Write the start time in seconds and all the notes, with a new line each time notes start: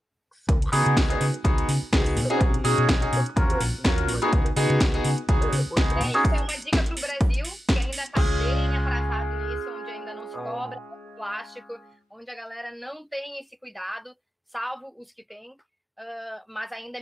0.49 C#2, kick, closed hi-hat
0.62 closed hi-hat
0.72 C#3 B3 D#4 F#4 G#4, open hi-hat
0.86 C#3, closed hi-hat
0.97 C#2, kick, snare, closed hi-hat
1.09 B3 D#4 F#4 G#4, closed hi-hat
1.21 C#3, open hi-hat
1.34 closed hi-hat
1.44 C#2 B3 D#4 F#4 G#4, kick, closed hi-hat
1.58 closed hi-hat
1.68 C#3, open hi-hat
1.82 muted fingered electric bass stroke
1.93 C#2 B3 D#4 F#4 G#4, kick, snare, closed hi-hat
2.06 closed hi-hat
2.17 B2, open hi-hat
2.30 C#4 D#4 F#4 G#4, closed hi-hat
2.41 B1, kick, closed hi-hat
2.54 closed hi-hat
2.64 B2 C#4 D#4 F#4 G#4, open hi-hat
2.78 B2, closed hi-hat
2.89 B1, kick, snare, closed hi-hat
3.01 C#4 D#4 F#4 G#4, closed hi-hat
3.13 B2, open hi-hat
3.26 closed hi-hat
3.36 D#2 C#4 F4 F#4 A#4, kick, closed hi-hat
3.50 closed hi-hat
3.60 A#1, open hi-hat
3.74 muted fingered electric bass stroke
3.84 D#2 C#4 F4 F#4 A#4, kick, snare, closed hi-hat
3.98 closed hi-hat
4.08 A#1, open hi-hat
4.22 B3 D#4 F#4 G#4, closed hi-hat
4.33 C#2, kick, closed hi-hat
4.46 closed hi-hat
4.56 C#3 B3 D#4 F#4 G#4, open hi-hat
4.70 C#3, closed hi-hat
4.81 C#2, kick, snare, closed hi-hat
4.94 B3 D#4 F#4 G#4, closed hi-hat
5.05 C#3, open hi-hat
5.18 closed hi-hat
5.29 C#2 B3 D#4 F#4 G#4, kick, closed hi-hat
5.42 closed hi-hat
5.53 C#3, open hi-hat
5.66 muted fingered electric bass stroke
5.76 C#2 B3 D#4 F#4 G#4, kick, snare, closed hi-hat
5.90 closed hi-hat
6.00 B2, open hi-hat
6.14 C#4 D#4 F#4 G#4, closed hi-hat
6.25 kick, closed hi-hat
6.38 closed hi-hat
6.49 open hi-hat
6.62 closed hi-hat
6.73 kick, snare, closed hi-hat
6.86 closed hi-hat
6.97 open hi-hat
7.10 closed hi-hat
7.21 kick, closed hi-hat
7.34 closed hi-hat
7.45 open hi-hat
7.69 kick, snare, closed hi-hat
7.82 closed hi-hat
7.93 open hi-hat
8.06 closed hi-hat
8.15 C#2 G#3 C#4 F4 G#4, kick, crash